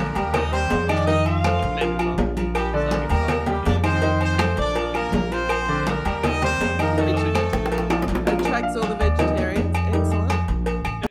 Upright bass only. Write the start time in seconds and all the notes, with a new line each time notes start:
0.16 D#2
0.71 F2
1.62 A#1
2.18 A#1
3.10 D#2
3.66 F2
4.58 A#1
5.13 A#1
6.05 D#2
6.60 F2
7.53 A#1
8.09 A#1
9.01 D#2
9.56 F2
10.48 A#1
10.85 A1
11.04 A#1